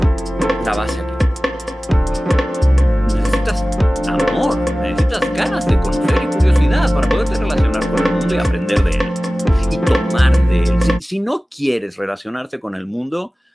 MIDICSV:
0, 0, Header, 1, 5, 480
1, 0, Start_track
1, 0, Key_signature, -1, "minor"
1, 0, Tempo, 472441
1, 24, Time_signature, 4, 2, 24, 8
1, 11176, End_track
2, 0, Start_track
2, 0, Title_t, "Analog synth pad"
2, 0, Program_c, 0, 89
2, 0, Note_on_c, 0, 72, 94
2, 1942, Note_on_c, 0, 57, 84
2, 2189, Note_on_c, 0, 77, 86
2, 2238, Note_on_c, 0, 62, 84
2, 2829, Note_on_c, 0, 53, 93
2, 9623, Note_off_c, 0, 77, 0
2, 9860, Note_on_c, 0, 64, 88
2, 11176, Note_off_c, 0, 53, 0
2, 11176, Note_off_c, 0, 57, 0
2, 11176, Note_off_c, 0, 62, 0
2, 11176, Note_off_c, 0, 64, 0
2, 11176, Note_off_c, 0, 72, 0
2, 11176, End_track
3, 0, Start_track
3, 0, Title_t, "Felt piano"
3, 0, Program_c, 1, 0
3, 0, Control_c, 1, 64, 127
3, 0, Note_on_c, 1, 53, 77
3, 0, Note_on_c, 1, 60, 79
3, 0, Note_on_c, 1, 64, 80
3, 0, Note_on_c, 1, 69, 97
3, 11, Note_off_c, 1, 60, 0
3, 11, Note_on_c, 1, 60, 70
3, 28, Note_off_c, 1, 64, 0
3, 28, Note_on_c, 1, 64, 68
3, 39, Note_off_c, 1, 69, 0
3, 39, Note_on_c, 1, 69, 83
3, 373, Note_off_c, 1, 53, 0
3, 378, Note_off_c, 1, 60, 0
3, 387, Note_off_c, 1, 64, 0
3, 392, Note_off_c, 1, 69, 0
3, 399, Note_on_c, 1, 53, 84
3, 414, Note_on_c, 1, 60, 76
3, 429, Note_on_c, 1, 64, 74
3, 442, Note_on_c, 1, 69, 92
3, 492, Note_off_c, 1, 53, 0
3, 499, Note_off_c, 1, 60, 0
3, 507, Note_off_c, 1, 64, 0
3, 514, Note_off_c, 1, 69, 0
3, 1919, Note_on_c, 1, 53, 78
3, 1932, Note_on_c, 1, 60, 73
3, 1948, Note_on_c, 1, 62, 71
3, 1958, Control_c, 1, 64, 0
3, 1961, Note_on_c, 1, 69, 83
3, 2116, Control_c, 1, 64, 127
3, 2279, Note_off_c, 1, 53, 0
3, 2294, Note_on_c, 1, 53, 87
3, 2299, Note_off_c, 1, 60, 0
3, 2307, Note_off_c, 1, 62, 0
3, 2314, Note_off_c, 1, 69, 0
3, 2323, Note_on_c, 1, 60, 79
3, 2348, Note_on_c, 1, 62, 79
3, 2376, Note_on_c, 1, 69, 97
3, 3820, Note_off_c, 1, 53, 0
3, 3835, Note_off_c, 1, 60, 0
3, 3841, Note_on_c, 1, 53, 75
3, 3847, Note_off_c, 1, 62, 0
3, 3855, Note_on_c, 1, 60, 72
3, 3862, Note_off_c, 1, 69, 0
3, 3866, Note_on_c, 1, 62, 70
3, 3881, Note_on_c, 1, 69, 85
3, 4213, Note_off_c, 1, 53, 0
3, 4220, Note_off_c, 1, 60, 0
3, 4226, Note_off_c, 1, 62, 0
3, 4233, Note_off_c, 1, 69, 0
3, 4242, Note_on_c, 1, 53, 85
3, 4256, Note_on_c, 1, 60, 76
3, 4269, Note_on_c, 1, 62, 77
3, 4282, Note_on_c, 1, 69, 93
3, 4334, Note_off_c, 1, 53, 0
3, 4341, Note_off_c, 1, 60, 0
3, 4347, Note_off_c, 1, 62, 0
3, 4354, Note_off_c, 1, 69, 0
3, 5758, Note_on_c, 1, 53, 82
3, 5774, Note_on_c, 1, 60, 73
3, 5786, Note_on_c, 1, 62, 73
3, 5800, Note_on_c, 1, 69, 86
3, 6121, Note_off_c, 1, 53, 0
3, 6137, Note_on_c, 1, 53, 87
3, 6139, Note_off_c, 1, 60, 0
3, 6146, Note_off_c, 1, 62, 0
3, 6152, Note_off_c, 1, 69, 0
3, 6163, Note_on_c, 1, 60, 80
3, 6191, Note_on_c, 1, 62, 82
3, 6219, Note_on_c, 1, 69, 98
3, 7662, Note_off_c, 1, 53, 0
3, 7675, Note_off_c, 1, 60, 0
3, 7679, Note_on_c, 1, 53, 78
3, 7689, Note_off_c, 1, 62, 0
3, 7692, Note_on_c, 1, 60, 71
3, 7703, Note_off_c, 1, 69, 0
3, 7707, Note_on_c, 1, 62, 73
3, 7720, Note_on_c, 1, 69, 86
3, 8052, Note_off_c, 1, 53, 0
3, 8059, Note_off_c, 1, 60, 0
3, 8066, Note_off_c, 1, 62, 0
3, 8073, Note_off_c, 1, 69, 0
3, 8077, Note_on_c, 1, 53, 84
3, 8093, Note_on_c, 1, 60, 79
3, 8106, Note_on_c, 1, 62, 77
3, 8119, Note_on_c, 1, 69, 92
3, 8171, Note_off_c, 1, 53, 0
3, 8179, Note_off_c, 1, 60, 0
3, 8186, Note_off_c, 1, 62, 0
3, 8193, Note_off_c, 1, 69, 0
3, 9603, Note_on_c, 1, 53, 80
3, 9614, Note_on_c, 1, 60, 71
3, 9631, Note_on_c, 1, 64, 73
3, 9638, Control_c, 1, 64, 0
3, 9643, Note_on_c, 1, 69, 86
3, 9789, Control_c, 1, 64, 127
3, 9968, Note_off_c, 1, 53, 0
3, 9980, Note_off_c, 1, 60, 0
3, 9983, Note_on_c, 1, 53, 88
3, 9988, Note_off_c, 1, 64, 0
3, 9994, Note_off_c, 1, 69, 0
3, 10010, Note_on_c, 1, 60, 79
3, 10037, Note_on_c, 1, 64, 80
3, 10065, Note_on_c, 1, 69, 97
3, 11176, Note_off_c, 1, 53, 0
3, 11176, Note_off_c, 1, 60, 0
3, 11176, Note_off_c, 1, 64, 0
3, 11176, Note_off_c, 1, 69, 0
3, 11176, End_track
4, 0, Start_track
4, 0, Title_t, "808-style bass"
4, 0, Program_c, 2, 38
4, 0, Note_on_c, 2, 29, 92
4, 739, Note_on_c, 2, 36, 96
4, 755, Note_off_c, 2, 29, 0
4, 1222, Note_on_c, 2, 33, 91
4, 1237, Note_off_c, 2, 36, 0
4, 1933, Note_off_c, 2, 33, 0
4, 1942, Note_on_c, 2, 26, 101
4, 2170, Note_off_c, 2, 26, 0
4, 2662, Note_on_c, 2, 36, 97
4, 2904, Note_on_c, 2, 31, 89
4, 2919, Note_off_c, 2, 36, 0
4, 3783, Note_on_c, 2, 26, 89
4, 3798, Note_off_c, 2, 31, 0
4, 4583, Note_on_c, 2, 36, 97
4, 4598, Note_off_c, 2, 26, 0
4, 4981, Note_on_c, 2, 28, 103
4, 4996, Note_off_c, 2, 36, 0
4, 5301, Note_on_c, 2, 33, 86
4, 5316, Note_off_c, 2, 28, 0
4, 5772, Note_off_c, 2, 33, 0
4, 5783, Note_on_c, 2, 26, 101
4, 6011, Note_off_c, 2, 26, 0
4, 6500, Note_on_c, 2, 36, 97
4, 6739, Note_on_c, 2, 31, 89
4, 6754, Note_off_c, 2, 36, 0
4, 7618, Note_on_c, 2, 26, 96
4, 7633, Note_off_c, 2, 31, 0
4, 8421, Note_on_c, 2, 36, 97
4, 8436, Note_off_c, 2, 26, 0
4, 8650, Note_off_c, 2, 36, 0
4, 8902, Note_on_c, 2, 29, 102
4, 9143, Note_off_c, 2, 29, 0
4, 9624, Note_on_c, 2, 29, 101
4, 9851, Note_off_c, 2, 29, 0
4, 10346, Note_on_c, 2, 36, 96
4, 10585, Note_on_c, 2, 33, 88
4, 10600, Note_off_c, 2, 36, 0
4, 11176, Note_off_c, 2, 33, 0
4, 11176, End_track
5, 0, Start_track
5, 0, Title_t, "Drums"
5, 24, Note_on_c, 9, 36, 123
5, 125, Note_off_c, 9, 36, 0
5, 185, Note_on_c, 9, 42, 46
5, 265, Note_on_c, 9, 69, 73
5, 287, Note_off_c, 9, 42, 0
5, 366, Note_off_c, 9, 69, 0
5, 422, Note_on_c, 9, 37, 61
5, 422, Note_on_c, 9, 42, 56
5, 503, Note_off_c, 9, 37, 0
5, 503, Note_on_c, 9, 37, 107
5, 524, Note_off_c, 9, 42, 0
5, 605, Note_off_c, 9, 37, 0
5, 660, Note_on_c, 9, 42, 32
5, 744, Note_on_c, 9, 69, 60
5, 762, Note_off_c, 9, 42, 0
5, 846, Note_off_c, 9, 69, 0
5, 902, Note_on_c, 9, 37, 49
5, 902, Note_on_c, 9, 42, 55
5, 1004, Note_off_c, 9, 37, 0
5, 1004, Note_off_c, 9, 42, 0
5, 1223, Note_on_c, 9, 36, 107
5, 1225, Note_on_c, 9, 37, 60
5, 1225, Note_on_c, 9, 69, 70
5, 1324, Note_off_c, 9, 36, 0
5, 1326, Note_off_c, 9, 37, 0
5, 1326, Note_off_c, 9, 69, 0
5, 1382, Note_on_c, 9, 42, 54
5, 1463, Note_on_c, 9, 37, 109
5, 1484, Note_off_c, 9, 42, 0
5, 1564, Note_off_c, 9, 37, 0
5, 1622, Note_on_c, 9, 42, 43
5, 1704, Note_on_c, 9, 37, 35
5, 1704, Note_on_c, 9, 69, 63
5, 1723, Note_off_c, 9, 42, 0
5, 1806, Note_off_c, 9, 37, 0
5, 1806, Note_off_c, 9, 69, 0
5, 1861, Note_on_c, 9, 42, 57
5, 1943, Note_on_c, 9, 36, 119
5, 1963, Note_off_c, 9, 42, 0
5, 2045, Note_off_c, 9, 36, 0
5, 2102, Note_on_c, 9, 42, 43
5, 2183, Note_on_c, 9, 69, 74
5, 2203, Note_off_c, 9, 42, 0
5, 2284, Note_off_c, 9, 69, 0
5, 2342, Note_on_c, 9, 36, 105
5, 2342, Note_on_c, 9, 37, 64
5, 2342, Note_on_c, 9, 42, 52
5, 2424, Note_off_c, 9, 37, 0
5, 2424, Note_on_c, 9, 37, 107
5, 2443, Note_off_c, 9, 36, 0
5, 2444, Note_off_c, 9, 42, 0
5, 2526, Note_off_c, 9, 37, 0
5, 2585, Note_on_c, 9, 42, 31
5, 2664, Note_on_c, 9, 69, 63
5, 2687, Note_off_c, 9, 42, 0
5, 2766, Note_off_c, 9, 69, 0
5, 2822, Note_on_c, 9, 37, 50
5, 2822, Note_on_c, 9, 42, 55
5, 2924, Note_off_c, 9, 37, 0
5, 2924, Note_off_c, 9, 42, 0
5, 3144, Note_on_c, 9, 69, 73
5, 3246, Note_off_c, 9, 69, 0
5, 3302, Note_on_c, 9, 37, 50
5, 3302, Note_on_c, 9, 42, 52
5, 3386, Note_off_c, 9, 37, 0
5, 3386, Note_on_c, 9, 37, 105
5, 3404, Note_off_c, 9, 42, 0
5, 3487, Note_off_c, 9, 37, 0
5, 3543, Note_on_c, 9, 42, 42
5, 3625, Note_on_c, 9, 69, 63
5, 3645, Note_off_c, 9, 42, 0
5, 3727, Note_off_c, 9, 69, 0
5, 3783, Note_on_c, 9, 42, 54
5, 3865, Note_on_c, 9, 36, 112
5, 3885, Note_off_c, 9, 42, 0
5, 3966, Note_off_c, 9, 36, 0
5, 4022, Note_on_c, 9, 42, 42
5, 4104, Note_on_c, 9, 69, 79
5, 4123, Note_off_c, 9, 42, 0
5, 4206, Note_off_c, 9, 69, 0
5, 4263, Note_on_c, 9, 37, 68
5, 4263, Note_on_c, 9, 42, 53
5, 4344, Note_off_c, 9, 37, 0
5, 4344, Note_on_c, 9, 37, 101
5, 4364, Note_off_c, 9, 42, 0
5, 4446, Note_off_c, 9, 37, 0
5, 4504, Note_on_c, 9, 42, 30
5, 4584, Note_on_c, 9, 69, 65
5, 4605, Note_off_c, 9, 42, 0
5, 4686, Note_off_c, 9, 69, 0
5, 4743, Note_on_c, 9, 37, 53
5, 4743, Note_on_c, 9, 42, 53
5, 4844, Note_off_c, 9, 37, 0
5, 4844, Note_off_c, 9, 42, 0
5, 5064, Note_on_c, 9, 36, 101
5, 5064, Note_on_c, 9, 37, 61
5, 5064, Note_on_c, 9, 69, 79
5, 5165, Note_off_c, 9, 36, 0
5, 5165, Note_off_c, 9, 37, 0
5, 5165, Note_off_c, 9, 69, 0
5, 5224, Note_on_c, 9, 42, 52
5, 5305, Note_on_c, 9, 37, 104
5, 5326, Note_off_c, 9, 42, 0
5, 5407, Note_off_c, 9, 37, 0
5, 5465, Note_on_c, 9, 42, 44
5, 5546, Note_on_c, 9, 37, 36
5, 5546, Note_on_c, 9, 69, 67
5, 5566, Note_off_c, 9, 42, 0
5, 5647, Note_off_c, 9, 37, 0
5, 5647, Note_off_c, 9, 69, 0
5, 5702, Note_on_c, 9, 42, 54
5, 5784, Note_on_c, 9, 36, 111
5, 5804, Note_off_c, 9, 42, 0
5, 5885, Note_off_c, 9, 36, 0
5, 5941, Note_on_c, 9, 42, 45
5, 6025, Note_on_c, 9, 69, 80
5, 6042, Note_off_c, 9, 42, 0
5, 6126, Note_off_c, 9, 69, 0
5, 6182, Note_on_c, 9, 36, 103
5, 6183, Note_on_c, 9, 37, 70
5, 6183, Note_on_c, 9, 42, 55
5, 6264, Note_off_c, 9, 37, 0
5, 6264, Note_on_c, 9, 37, 100
5, 6283, Note_off_c, 9, 36, 0
5, 6285, Note_off_c, 9, 42, 0
5, 6366, Note_off_c, 9, 37, 0
5, 6422, Note_on_c, 9, 42, 32
5, 6505, Note_on_c, 9, 69, 67
5, 6524, Note_off_c, 9, 42, 0
5, 6607, Note_off_c, 9, 69, 0
5, 6662, Note_on_c, 9, 37, 54
5, 6662, Note_on_c, 9, 42, 55
5, 6764, Note_off_c, 9, 37, 0
5, 6764, Note_off_c, 9, 42, 0
5, 6982, Note_on_c, 9, 69, 78
5, 7084, Note_off_c, 9, 69, 0
5, 7141, Note_on_c, 9, 37, 54
5, 7141, Note_on_c, 9, 42, 54
5, 7221, Note_off_c, 9, 37, 0
5, 7221, Note_on_c, 9, 37, 100
5, 7242, Note_off_c, 9, 42, 0
5, 7323, Note_off_c, 9, 37, 0
5, 7381, Note_on_c, 9, 42, 44
5, 7464, Note_on_c, 9, 69, 66
5, 7482, Note_off_c, 9, 42, 0
5, 7565, Note_off_c, 9, 69, 0
5, 7621, Note_on_c, 9, 42, 56
5, 7702, Note_on_c, 9, 36, 112
5, 7723, Note_off_c, 9, 42, 0
5, 7804, Note_off_c, 9, 36, 0
5, 7861, Note_on_c, 9, 42, 46
5, 7943, Note_on_c, 9, 37, 61
5, 7943, Note_on_c, 9, 69, 78
5, 7963, Note_off_c, 9, 42, 0
5, 8044, Note_off_c, 9, 37, 0
5, 8044, Note_off_c, 9, 69, 0
5, 8101, Note_on_c, 9, 37, 70
5, 8101, Note_on_c, 9, 42, 58
5, 8183, Note_off_c, 9, 37, 0
5, 8183, Note_on_c, 9, 37, 105
5, 8203, Note_off_c, 9, 42, 0
5, 8284, Note_off_c, 9, 37, 0
5, 8341, Note_on_c, 9, 42, 33
5, 8424, Note_on_c, 9, 69, 65
5, 8443, Note_off_c, 9, 42, 0
5, 8526, Note_off_c, 9, 69, 0
5, 8581, Note_on_c, 9, 36, 60
5, 8584, Note_on_c, 9, 37, 55
5, 8584, Note_on_c, 9, 42, 57
5, 8683, Note_off_c, 9, 36, 0
5, 8686, Note_off_c, 9, 37, 0
5, 8686, Note_off_c, 9, 42, 0
5, 8825, Note_on_c, 9, 42, 32
5, 8903, Note_on_c, 9, 36, 102
5, 8905, Note_on_c, 9, 37, 65
5, 8905, Note_on_c, 9, 69, 75
5, 8927, Note_off_c, 9, 42, 0
5, 9004, Note_off_c, 9, 36, 0
5, 9006, Note_off_c, 9, 37, 0
5, 9006, Note_off_c, 9, 69, 0
5, 9065, Note_on_c, 9, 42, 57
5, 9147, Note_on_c, 9, 37, 105
5, 9167, Note_off_c, 9, 42, 0
5, 9248, Note_off_c, 9, 37, 0
5, 9305, Note_on_c, 9, 42, 45
5, 9387, Note_on_c, 9, 37, 39
5, 9387, Note_on_c, 9, 69, 67
5, 9407, Note_off_c, 9, 42, 0
5, 9489, Note_off_c, 9, 37, 0
5, 9489, Note_off_c, 9, 69, 0
5, 9545, Note_on_c, 9, 42, 55
5, 9624, Note_on_c, 9, 36, 114
5, 9647, Note_off_c, 9, 42, 0
5, 9726, Note_off_c, 9, 36, 0
5, 9787, Note_on_c, 9, 42, 47
5, 9867, Note_on_c, 9, 69, 76
5, 9889, Note_off_c, 9, 42, 0
5, 9969, Note_off_c, 9, 69, 0
5, 10023, Note_on_c, 9, 36, 108
5, 10027, Note_on_c, 9, 37, 71
5, 10027, Note_on_c, 9, 42, 61
5, 10107, Note_off_c, 9, 37, 0
5, 10107, Note_on_c, 9, 37, 110
5, 10125, Note_off_c, 9, 36, 0
5, 10129, Note_off_c, 9, 42, 0
5, 10209, Note_off_c, 9, 37, 0
5, 10264, Note_on_c, 9, 42, 34
5, 10347, Note_on_c, 9, 69, 62
5, 10366, Note_off_c, 9, 42, 0
5, 10448, Note_off_c, 9, 69, 0
5, 10506, Note_on_c, 9, 37, 56
5, 10506, Note_on_c, 9, 42, 59
5, 10608, Note_off_c, 9, 37, 0
5, 10608, Note_off_c, 9, 42, 0
5, 10827, Note_on_c, 9, 69, 73
5, 10929, Note_off_c, 9, 69, 0
5, 10987, Note_on_c, 9, 37, 56
5, 10987, Note_on_c, 9, 42, 57
5, 11070, Note_off_c, 9, 37, 0
5, 11070, Note_on_c, 9, 37, 104
5, 11088, Note_off_c, 9, 42, 0
5, 11172, Note_off_c, 9, 37, 0
5, 11176, End_track
0, 0, End_of_file